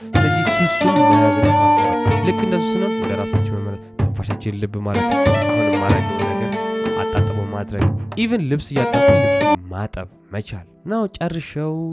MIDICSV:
0, 0, Header, 1, 5, 480
1, 0, Start_track
1, 0, Tempo, 637620
1, 114, Time_signature, 3, 2, 24, 8
1, 7188, End_track
2, 0, Start_track
2, 0, Title_t, "Violin"
2, 0, Program_c, 0, 40
2, 113, Note_on_c, 0, 77, 80
2, 351, Note_on_c, 0, 76, 83
2, 362, Note_off_c, 0, 77, 0
2, 607, Note_on_c, 0, 74, 75
2, 618, Note_off_c, 0, 76, 0
2, 700, Note_off_c, 0, 74, 0
2, 705, Note_on_c, 0, 74, 77
2, 844, Note_on_c, 0, 73, 73
2, 856, Note_off_c, 0, 74, 0
2, 1083, Note_on_c, 0, 74, 78
2, 1094, Note_off_c, 0, 73, 0
2, 1330, Note_on_c, 0, 70, 71
2, 1341, Note_off_c, 0, 74, 0
2, 1388, Note_on_c, 0, 73, 57
2, 1400, Note_off_c, 0, 70, 0
2, 1451, Note_on_c, 0, 70, 71
2, 1463, Note_off_c, 0, 73, 0
2, 1582, Note_on_c, 0, 69, 63
2, 1593, Note_off_c, 0, 70, 0
2, 1629, Note_on_c, 0, 70, 51
2, 1641, Note_off_c, 0, 69, 0
2, 1676, Note_on_c, 0, 69, 65
2, 1687, Note_off_c, 0, 70, 0
2, 2765, Note_off_c, 0, 69, 0
2, 3733, Note_on_c, 0, 70, 73
2, 3838, Note_off_c, 0, 70, 0
2, 3853, Note_on_c, 0, 73, 74
2, 3962, Note_on_c, 0, 74, 84
2, 3973, Note_off_c, 0, 73, 0
2, 4022, Note_on_c, 0, 76, 70
2, 4034, Note_off_c, 0, 74, 0
2, 4079, Note_on_c, 0, 74, 84
2, 4090, Note_off_c, 0, 76, 0
2, 4326, Note_on_c, 0, 70, 73
2, 4337, Note_off_c, 0, 74, 0
2, 4440, Note_on_c, 0, 69, 70
2, 4451, Note_off_c, 0, 70, 0
2, 4679, Note_on_c, 0, 67, 67
2, 4690, Note_off_c, 0, 69, 0
2, 4920, Note_on_c, 0, 69, 69
2, 4931, Note_off_c, 0, 67, 0
2, 5639, Note_off_c, 0, 69, 0
2, 6596, Note_on_c, 0, 70, 70
2, 6709, Note_off_c, 0, 70, 0
2, 6718, Note_on_c, 0, 73, 79
2, 7080, Note_on_c, 0, 74, 87
2, 7091, Note_off_c, 0, 73, 0
2, 7188, Note_off_c, 0, 74, 0
2, 7188, End_track
3, 0, Start_track
3, 0, Title_t, "Oud"
3, 0, Program_c, 1, 24
3, 115, Note_on_c, 1, 65, 92
3, 353, Note_off_c, 1, 65, 0
3, 356, Note_on_c, 1, 64, 90
3, 603, Note_off_c, 1, 64, 0
3, 609, Note_on_c, 1, 62, 80
3, 655, Note_off_c, 1, 62, 0
3, 658, Note_on_c, 1, 61, 73
3, 706, Note_off_c, 1, 61, 0
3, 721, Note_on_c, 1, 62, 85
3, 846, Note_off_c, 1, 62, 0
3, 849, Note_on_c, 1, 61, 79
3, 1089, Note_off_c, 1, 61, 0
3, 1092, Note_on_c, 1, 62, 87
3, 1332, Note_off_c, 1, 62, 0
3, 1340, Note_on_c, 1, 58, 80
3, 1576, Note_off_c, 1, 58, 0
3, 1590, Note_on_c, 1, 57, 72
3, 2745, Note_off_c, 1, 57, 0
3, 3728, Note_on_c, 1, 58, 74
3, 3847, Note_off_c, 1, 58, 0
3, 3849, Note_on_c, 1, 61, 89
3, 3952, Note_off_c, 1, 61, 0
3, 3955, Note_on_c, 1, 62, 90
3, 4313, Note_on_c, 1, 58, 83
3, 4328, Note_off_c, 1, 62, 0
3, 4433, Note_off_c, 1, 58, 0
3, 4436, Note_on_c, 1, 57, 78
3, 4655, Note_off_c, 1, 57, 0
3, 4658, Note_on_c, 1, 55, 73
3, 4907, Note_off_c, 1, 55, 0
3, 4910, Note_on_c, 1, 57, 71
3, 5604, Note_off_c, 1, 57, 0
3, 6596, Note_on_c, 1, 58, 77
3, 6721, Note_off_c, 1, 58, 0
3, 6726, Note_on_c, 1, 61, 98
3, 7078, Note_off_c, 1, 61, 0
3, 7081, Note_on_c, 1, 62, 100
3, 7188, Note_off_c, 1, 62, 0
3, 7188, End_track
4, 0, Start_track
4, 0, Title_t, "Darbuka"
4, 107, Note_on_c, 9, 64, 97
4, 182, Note_off_c, 9, 64, 0
4, 341, Note_on_c, 9, 63, 61
4, 416, Note_off_c, 9, 63, 0
4, 833, Note_on_c, 9, 63, 59
4, 908, Note_off_c, 9, 63, 0
4, 1071, Note_on_c, 9, 64, 98
4, 1146, Note_off_c, 9, 64, 0
4, 1547, Note_on_c, 9, 64, 92
4, 1622, Note_off_c, 9, 64, 0
4, 1793, Note_on_c, 9, 63, 63
4, 1869, Note_off_c, 9, 63, 0
4, 2031, Note_on_c, 9, 62, 25
4, 2106, Note_off_c, 9, 62, 0
4, 2274, Note_on_c, 9, 63, 58
4, 2349, Note_off_c, 9, 63, 0
4, 2508, Note_on_c, 9, 64, 92
4, 2583, Note_off_c, 9, 64, 0
4, 2758, Note_on_c, 9, 62, 24
4, 2834, Note_off_c, 9, 62, 0
4, 3004, Note_on_c, 9, 64, 89
4, 3079, Note_off_c, 9, 64, 0
4, 3244, Note_on_c, 9, 63, 66
4, 3319, Note_off_c, 9, 63, 0
4, 3723, Note_on_c, 9, 63, 64
4, 3799, Note_off_c, 9, 63, 0
4, 3961, Note_on_c, 9, 64, 86
4, 4036, Note_off_c, 9, 64, 0
4, 4430, Note_on_c, 9, 64, 91
4, 4505, Note_off_c, 9, 64, 0
4, 4679, Note_on_c, 9, 63, 70
4, 4754, Note_off_c, 9, 63, 0
4, 5149, Note_on_c, 9, 63, 61
4, 5224, Note_off_c, 9, 63, 0
4, 5391, Note_on_c, 9, 64, 92
4, 5467, Note_off_c, 9, 64, 0
4, 5864, Note_on_c, 9, 64, 88
4, 5939, Note_off_c, 9, 64, 0
4, 6112, Note_on_c, 9, 63, 69
4, 6188, Note_off_c, 9, 63, 0
4, 6596, Note_on_c, 9, 63, 62
4, 6672, Note_off_c, 9, 63, 0
4, 6836, Note_on_c, 9, 64, 90
4, 6911, Note_off_c, 9, 64, 0
4, 7188, End_track
5, 0, Start_track
5, 0, Title_t, "Frame drum"
5, 115, Note_on_c, 9, 64, 108
5, 190, Note_off_c, 9, 64, 0
5, 351, Note_on_c, 9, 64, 75
5, 426, Note_off_c, 9, 64, 0
5, 838, Note_on_c, 9, 64, 65
5, 913, Note_off_c, 9, 64, 0
5, 1079, Note_on_c, 9, 64, 83
5, 1154, Note_off_c, 9, 64, 0
5, 1561, Note_on_c, 9, 64, 82
5, 1636, Note_off_c, 9, 64, 0
5, 1800, Note_on_c, 9, 64, 59
5, 1875, Note_off_c, 9, 64, 0
5, 2287, Note_on_c, 9, 64, 69
5, 2363, Note_off_c, 9, 64, 0
5, 2524, Note_on_c, 9, 64, 74
5, 2599, Note_off_c, 9, 64, 0
5, 3006, Note_on_c, 9, 64, 79
5, 3081, Note_off_c, 9, 64, 0
5, 3240, Note_on_c, 9, 64, 67
5, 3315, Note_off_c, 9, 64, 0
5, 3721, Note_on_c, 9, 64, 70
5, 3796, Note_off_c, 9, 64, 0
5, 3961, Note_on_c, 9, 64, 86
5, 4036, Note_off_c, 9, 64, 0
5, 4442, Note_on_c, 9, 64, 100
5, 4518, Note_off_c, 9, 64, 0
5, 4678, Note_on_c, 9, 64, 72
5, 4754, Note_off_c, 9, 64, 0
5, 5161, Note_on_c, 9, 64, 70
5, 5237, Note_off_c, 9, 64, 0
5, 5395, Note_on_c, 9, 64, 82
5, 5470, Note_off_c, 9, 64, 0
5, 5882, Note_on_c, 9, 64, 102
5, 5957, Note_off_c, 9, 64, 0
5, 6597, Note_on_c, 9, 64, 72
5, 6672, Note_off_c, 9, 64, 0
5, 6836, Note_on_c, 9, 64, 91
5, 6911, Note_off_c, 9, 64, 0
5, 7188, End_track
0, 0, End_of_file